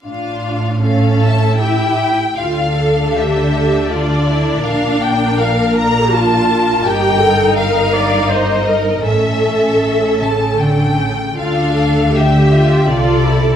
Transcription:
<<
  \new Staff \with { instrumentName = "Violin section" } { \time 3/4 \key d \minor \tempo 4 = 80 << { r4. a''8 g''4 | f''4 e''4 d''4 | f''8 g''8 f''8 bes''8 a''4 | g''4 f''4 ees''4 |
e''4. a''8 g''4 | f''4 e''4 d''4 | } \\ { f''4 f''8 e''8 e''8. r16 | r2. | r2. | r2. |
r2. | r2. | } >> }
  \new Staff \with { instrumentName = "Viola section" } { \time 3/4 \key d \minor d'4 cis'4 e'8. r16 | f'8 a'8 g'4 f'8 e'8 | d'4 bes'4 f'4 | g'8 a'8 bes'8 d''8 c''8 bes'8 |
a'2~ a'8 r8 | f'8 a'8 g'4 f'8 a'8 | }
  \new Staff \with { instrumentName = "Violin section" } { \time 3/4 \key d \minor << { f'4 a'4 g'8. r16 | a'2. | bes'2.~ | bes'2. |
a'2~ a'8. r16 | a'4 g'4 a'4 | } \\ { r2. | d'2.~ | d'2. | ees'2. |
cis'2~ cis'8. r16 | d'4 g'8 f'8 f'8 e'8 | } >> }
  \new Staff \with { instrumentName = "Cello section" } { \clef bass \time 3/4 \key d \minor a,2~ a,8. r16 | d2. | bes,2. | g,2. |
a,4 a,8 cis8 d8 cis8 | d2 c4 | }
  \new Staff \with { instrumentName = "Double bass section" } { \clef bass \time 3/4 \key d \minor a,,2~ a,,8. r16 | d,2. | bes,,2. | g,,2. |
a,,2~ a,,8. r16 | d,2 c,4 | }
>>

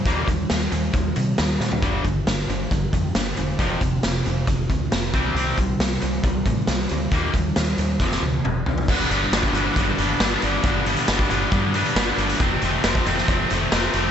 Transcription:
<<
  \new Staff \with { instrumentName = "Overdriven electric guitar" } { \clef bass \time 4/4 \key g \mixolydian \tempo 4 = 136 <ees g bes>8 <ees g>8 <ees g>8 <ees g>8 <ees g>8 <ees g>8 <ees g>8 <ees g>8 | <g, d g>8 <g, d>8 <g, d>8 <g, d>8 <g, d>8 <g, d>8 <g, d>8 <g, d>8 | <f, c f>8 <f, c>8 <f, c>8 <f, c>8 <f, c>8 <f, c>8 <f, c>8 <c g c'>8 | <c g c'>8 <c g>8 <c g>8 <c g>8 <c g>8 <c g>8 <c g>8 <c g>8 |
<ees g bes>8 <ees g>8 <ees g>8 <ees g>8 <f, c f>8 <f, c>8 <f, c>8 <f, c>8 | <g, d g b d'>8 <g, d g b d'>8 <g, d g b d'>8 <g, d g b d'>8 <g, d g b d'>8 <g, d g b d'>8 <g, d g b d'>8 <g, d g b d'>8 | <g, d g b d'>8 <g, d g b d'>8 <g, d g b d'>8 <g, d g b d'>8 <g, d g b d'>8 <g, d g b d'>8 <g, d g b d'>8 <g, d g b d'>8 | <f, c f a c'>8 <f, c f a c'>8 <f, c f a c'>8 <f, c f a c'>8 <f, c f a c'>8 <f, c f a c'>8 <f, c f a c'>8 <f, c f a c'>8 | }
  \new Staff \with { instrumentName = "Fingered electric bass" } { \clef bass \time 4/4 \key g \mixolydian ees,8 ees,8 ees,8 ees,8 ees,8 c8 ees,8 bes,8 | g,,8 g,,8 g,,8 g,,8 g,,8 f,8 g,,8 e,,8 | f,,8 f,,8 f,,8 f,,8 f,,8 d,8 f,,8 c,8 | c,8 c,8 c,8 c,8 c,8 a,8 c,8 d,8 |
ees,8 ees,8 ees,8 ees,8 f,,8 d,8 f,,8 c,8 | g,,8 g,,8 g,,8 g,,8 g,,8 g,,8 g,,8 g,,8 | g,,4 g,,8 g,,8 g,4 g,,8 g,,8 | f,,8 f,,8 f,,8 f,,8 f,,8 f,,8 f,,8 f,,8 | }
  \new DrumStaff \with { instrumentName = "Drums" } \drummode { \time 4/4 <hh bd>8 <hh bd>8 <hh sn>8 hh8 <hh bd>8 hh8 <hh sn>8 sn16 tomfh16 | <hh bd>8 <hh bd>8 <hh sn>8 hh8 <hh bd>8 <hh bd>8 <hh sn>8 hh8 | <hh bd>8 <hh bd>8 <hh sn>8 hh8 <hh bd>8 <hh bd>8 <hh sn>8 <hh bd>8 | hh8 <hh bd>8 <hh sn>8 hh8 <hh bd>8 <hh bd>8 <hh sn>8 hh8 |
<hh bd>8 <hh bd>8 <hh sn>8 hh8 <bd sn>16 sn8 tommh16 toml8 tomfh16 tomfh16 | <cymc bd>8 hh8 <hh sn>16 bd16 hh8 <hh bd>8 hh8 <hh sn>8 hh8 | <hh bd>8 hh16 hh16 <hh sn>16 bd16 hh8 <hh bd>8 hh16 hh16 <hh sn>8 hh16 hh16 | <hh bd>8 hh8 <hh sn>16 bd16 hh16 sn16 <hh bd>8 hh8 <hh sn>8 hh8 | }
>>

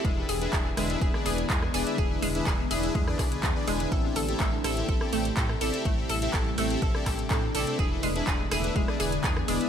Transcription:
<<
  \new Staff \with { instrumentName = "Synth arpeggio sound" } { \time 4/4 \key a \minor \tempo 4 = 124 <gis gis'>8 <gis' gis''>8 <gis' gis''>8 <gis gis'>8 <gis' gis''>8 <gis' gis''>8 <gis gis'>8 <gis' gis''>8 | <gis' gis''>8 <gis gis'>8 <gis' gis''>8 <gis' gis''>8 <gis gis'>8 <gis' gis''>8 <gis' gis''>8 <gis gis'>8 | <a' a''>8 <a' a''>8 <a a'>8 <a' a''>8 <a' a''>8 <a a'>8 <a' a''>8 <a' a''>8 | <a a'>8 <a' a''>8 <a' a''>8 <a a'>8 <a' a''>8 <a' a''>8 <a a'>8 <a' a''>8 |
<gis' gis''>8 <gis gis'>8 <gis' gis''>8 <gis' gis''>8 <gis gis'>8 <gis' gis''>8 <gis' gis''>8 <gis gis'>8 | }
  \new Staff \with { instrumentName = "Supersaw synth" } { \time 4/4 \key a \minor <d' e' gis' b' e''>16 <d' e' gis' b' e''>16 r16 <d' e' gis' b' e''>16 <d' e' gis' b' e''>16 r16 <d' e' gis' b' e''>16 <d' e' gis' b' e''>16 b'16 <d' e' gis' b' d''>16 <d' e' gis' b' gis''>16 r16 <d' e' gis' b' gis''>16 r16 <d' e' gis' b' d''>16 <d' e' gis' b' e''>16 | <d' gis'>16 <d' e' gis' b' e''>16 r16 <d' e' gis' b' e''>16 <d' e' gis' b'>16 r16 <d' e' gis' b' e''>16 <d' e' gis' b' e''>16 <d' e' gis' b' e''>16 <d' e' gis' b' d''>16 <d' e' gis' b' d''>16 <d' e' gis' b' gis''>8 <d' e' gis' b' d''>16 <d' e' gis' b' gis''>8 | <c' e' g' e''>16 <c' e' g' a' e''>16 r16 <c' e' g' a' e''>16 <c' e' g' a' e''>16 r16 <c' e' g' a' e''>16 <c' e' g' a' e''>16 <c' e' g' a'>16 <c' e' g' a' d''>16 <c' e' g' a' g''>16 r16 <c' e' g' a' g''>16 r16 <c' e' g' a' d''>16 <c' e' g' a' e''>16 | <c' e' g' a' e''>16 <c' e' g' a' e''>16 r16 <c' e' g' a' e''>16 <c' e' g' a' e''>16 r16 <c' e' g' a' e''>16 <c' e' g' a' e''>16 <c' a' e''>16 <c' e' g' a' d''>16 <c' e' g' a' g''>16 r16 <c' e' g' a' g''>16 r16 <c' e' g' a' d''>16 <c' e' g' a' e''>16 |
<d' e' gis' b' e''>16 <d' e' gis' b' e''>16 r16 <d' e' gis' b' e''>16 <d' b'>16 r16 <d' e' gis' b' e''>16 <d' e' gis' b' e''>16 <e' e''>16 <d' e' gis' b' d''>16 <d' e' gis' b' gis''>16 r16 <d' e' gis' b' gis''>16 r16 <d' e' gis' b' d''>16 <d' e' gis' b' e''>16 | }
  \new Staff \with { instrumentName = "Ambient pad" } { \time 4/4 \key a \minor << { e'1 | d'1 | e'1 | d'1 |
e'1 | } \\ { <d gis b>1~ | <d gis b>1 | <c g a>1~ | <c g a>1 |
<d gis b>1 | } >> }
  \new Staff \with { instrumentName = "Analog synth bass" } { \clef bass \time 4/4 \key a \minor e,,8 e,,8 e,,8 e,,8 e,,8 e,,8 e,8 e,,8 | e,,8 e,,8 e,,8 e,,8 e,8 b,,8 e,8 e,,8 | a,,8 a,,8 a,,8 a,,8 a,,8 a,,8 a,8 a,,8 | a,,8 a,,8 a,,8 a,,8 a,,8 a,,8 a,8 a,,8 |
e,,8 e,,8 e,,8 e,,8 e,,8 e,,8 e,8 e,,8 | }
  \new DrumStaff \with { instrumentName = "Drums" } \drummode { \time 4/4 <hh bd>8 <hho cymr>16 hh16 <hc hh bd>8 <hho cymr ss>16 hh16 <hh bd>16 ss16 <hho cymr>16 hh16 <hc hh bd>16 ss16 <hho cymr>16 hh16 | <hh bd>8 <hho cymr>16 hh16 <hc hh bd>8 <hho cymr>16 hh16 <hh bd>16 ss16 <hc hho bd cymr ss>16 hh16 <hc hh bd>8 <hho cymr>16 hh16 | <hh bd>8 <hho cymr>16 hh16 <hc hh bd>8 <hho cymr ss>16 hh16 <hh bd>16 ss16 <hho cymr>16 hh16 <hc hh bd>16 ss16 <hho cymr>16 hh16 | <hh bd>8 <hho cymr>16 hh16 <hc hh bd>8 <hho cymr>16 hh16 <hh bd>16 ss16 <hc hho bd cymr ss>16 hh16 <hc hh bd>8 <hho cymr>16 hh16 |
<hh bd>8 <hho cymr>16 hh16 <hc hh bd>8 <hho cymr ss>16 hh16 <hh bd>16 ss16 <hho cymr>16 hh16 <hc hh bd>16 ss16 <hho cymr>16 hh16 | }
>>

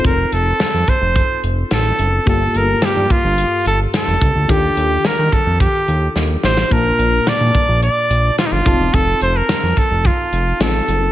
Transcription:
<<
  \new Staff \with { instrumentName = "Trumpet" } { \time 4/4 \key f \mixolydian \tempo 4 = 108 bes'8 a'4 c''4 r8 a'4 | a'8 bes'8 g'8 f'4 a'8 a'4 | g'4 bes'8 a'8 g'4 r8 c''8 | bes'4 d''4 d''4 f'32 ees'32 f'8. |
a'8 c''16 bes'8. a'8 f'4 a'4 | }
  \new Staff \with { instrumentName = "FM electric piano" } { \time 4/4 \key f \mixolydian <c' ees' f' a'>2.~ <c' ees' f' a'>8 r8 | <bes f' g' a'>1 | <d' f' g' a'>1 | <bes d' f' a''>2.~ <bes d' f' a''>8 <c' ees' f' a''>8~ |
<c' ees' f' a''>2. <c' ees' f' a'>4 | }
  \new Staff \with { instrumentName = "FM electric piano" } { \clef bass \time 4/4 \key f \mixolydian r1 | g,4. r2 r8 | ees4. r2 r8 | bes,4. r2 r8 |
r1 | }
  \new Staff \with { instrumentName = "Analog synth bass" } { \clef bass \time 4/4 \key f \mixolydian f,,8 f,,8 f,16 f,16 r16 f,,8 r16 f,,8 a,,8 ges,,8 | g,,8 g,,8 g,16 g,16 r16 g,,8 r16 g,,8 r16 f,,16 des,16 d,16 | ees,8 ees,8 ees16 ees16 r16 f,8 r16 ees,8 ees,8 a,,8 | bes,,8 bes,,8 bes,16 bes,16 r16 bes,,8 r16 bes,,8 r16 g,,16 f,,16 e,,16 |
f,,8 f,,8 f,16 f,16 r16 f,,8 r16 f,,8 a,,8 ges,,8 | }
  \new DrumStaff \with { instrumentName = "Drums" } \drummode { \time 4/4 <hh bd>8 hh8 <hh sn>8 <hh bd>8 <hh bd>8 hh8 <hh sn>8 hh8 | <hh bd>8 hh8 <hh sn>8 <hh bd>8 hh8 hh8 <hh sn>8 <hh bd>8 | <hh bd>8 hh8 <hh sn>8 <hh bd>8 <hh bd>8 hh8 sn8 sn16 sn16 | <hh bd>8 hh8 <hh sn>8 <hh bd>8 hh8 hh8 <hh sn>8 <hh bd>8 |
<hh bd>8 hh8 <hh sn>8 <hh bd>8 <hh bd>8 hh8 <hh sn>8 hh8 | }
>>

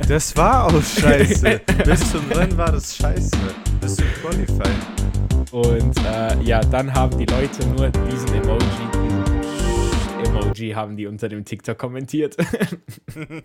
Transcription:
<<
  \new Staff \with { instrumentName = "Analog synth pad" } { \time 4/4 \key g \minor \tempo 4 = 91 r1 | r1 | r1 | <g' bes' d'' bes''>1 | }
  \new Staff \with { instrumentName = "Soft synth lead" } { \time 4/4 \key g \minor r1 | r1 | r1 | g'4. d'8 d'8 f'8 g'4 | }
  \new Staff \with { instrumentName = "Electric grand piano" } { \time 4/4 \key g \minor r1 | r1 | r1 | <g, bes d' g'>4. <g, bes d' bes'>2~ <g, bes d' bes'>8 | }
  \new Staff \with { instrumentName = "Analog synth bass" } { \clef bass \time 4/4 \key g \minor f,,16 r16 f,,16 f,,16 f,16 r16 f,,16 f,16 f,,16 r16 f,,16 f,,16 f,,16 r16 f,,16 f,,16 | g,,16 r16 g,,16 g,,16 g,16 r16 g,,16 g,16 g,,16 r16 g,,16 g,,16 g,,16 r16 g,,16 g,,16 | c,16 r16 c,16 c,16 g,,16 r16 c,16 g,,16 c,16 r16 c,16 c,16 g,,16 r16 c,16 c,16 | g,,16 r16 g,,16 g,,16 g,16 r16 g,,16 g,16 g,,16 r16 g,,16 g,,16 g,,16 r16 g,,16 g,,16 | }
  \new DrumStaff \with { instrumentName = "Drums" } \drummode { \time 4/4 <hh bd>16 hh16 hh16 hh16 <hh bd sn>16 hh16 hh16 hh16 <hh bd>16 hh16 hh16 hh16 <hh bd sn>16 hh16 hh16 hh16 | <hh bd>16 hh16 hh16 hh16 <hh bd sn>16 hh16 hh16 hh16 <hh bd>16 hh16 hh16 hh16 <hh bd sn>16 hh16 hh16 hh16 | <hh bd>16 hh16 hh16 hh16 <hh bd sn>16 hh16 hh16 hh16 <hh bd>16 hh16 hh16 hh16 <hh bd sn>16 hh16 hh16 hh16 | <hh bd>16 hh16 hh16 hh16 <hh bd sn>16 hh16 hh16 hh16 <hh bd>16 hh16 hh16 hh16 <hh bd sn>16 hh16 hh16 hh16 | }
>>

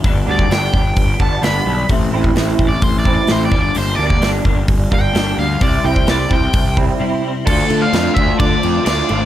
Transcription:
<<
  \new Staff \with { instrumentName = "Synth bell" } { \time 4/4 \key d \minor \tempo 4 = 129 r1 | r1 | r1 | r1 |
a''8. f'''8. e'''8 d'''4 d'''4 | }
  \new Staff \with { instrumentName = "Overdriven electric guitar" } { \time 4/4 \key d \minor r8 d''8 g''4. a''8 b''4 | r4 \tuplet 3/2 { r4 d''8 c''8 d''8 d''8 c''8 d''8 d''8 } | \tuplet 3/2 { c''8 d''8 d''8 } r4. g''4 f''8 | d''8 g''8 d''8 g''4 r4. |
a'8. f''8. e''8 d''4 d''4 | }
  \new Staff \with { instrumentName = "Clean electric guitar" } { \time 4/4 \key d \minor r8 <g b d'>8 <g b d'>8 r4 <g b d'>8 <g b d'>8 r8 | r8 <e c' e'>8 <e c' e'>8 r4 <e c' e'>8 <e c' e'>8 r8 | r8 <g bes d'>8 <g bes d'>8 r4 <g bes d'>8 <g bes d'>8 r8 | r8 <g c' e'>8 <g c' e'>8 r4 <g c' e'>8 <g c' e'>8 r8 |
<f a d' f'>4 <f a d' f'>8 <f a d' f'>8 <f a d' f'>4 <f a d' f'>8 <f a d' f'>8 | }
  \new Staff \with { instrumentName = "Clean electric guitar" } { \time 4/4 \key d \minor <g, d g b d'>8 <g b d'>8 <d g b d'>8 <g b d'>4. <g, d g b d'>8 <g b d'>8 | <a, e a c' e'>8 <a c' e'>8 <e a c' e'>8 <a c' e'>4. <a, e a c' e'>8 <g, d g bes d'>8 | <g, d g bes d'>8 <g bes d'>8 <d g bes d'>8 <g bes d'>4. <g, d g bes d'>8 <g bes d'>8 | <c g c' e'>8 <g c' e'>8 <c g c' e'>8 <g c' e'>4. <c g c' e'>8 <g c' e'>8 |
<d a d' f'>4 <d a d' f'>8 <d a d' f'>8 <d a d' f'>4 <d a d' f'>8 <d a d' f'>8 | }
  \new Staff \with { instrumentName = "Picked electric bass" } { \clef bass \time 4/4 \key d \minor g,,8 d,8 g,,8 g,,8 g,,8 g,,8 g,,8 b,,8 | a,,8 a,,8 a,,8 a,,8 a,,4 a,,8 g,,8 | g,,8 d,8 g,,8 g,,8 g,,8 g,,8 g,,8 d,8 | c,8 c,8 c,8 c,8 c,4 r4 |
d,8 d8 f,8 d,8 d8 f,8 d,8 gis,,8 | }
  \new DrumStaff \with { instrumentName = "Drums" } \drummode { \time 4/4 <hho bd>8. bd16 <hho sn>8 bd8 <hho bd>8 bd8 <hho sn>4 | <hho bd>8. bd16 <hho sn>8 bd8 <hho bd>8 bd8 <hho sn>8 bd8 | hho8. bd16 <hho sn>8 bd8 <hho bd>8 bd8 <hho sn>4 | <hho bd>8. bd16 <hho sn>8 bd8 <hho bd>8 bd8 r4 |
<cymc bd>8 cymc8 <cymc sn>8 <cymc bd>8 <cymc bd>8 cymc8 <cymc sn>8 cymc8 | }
>>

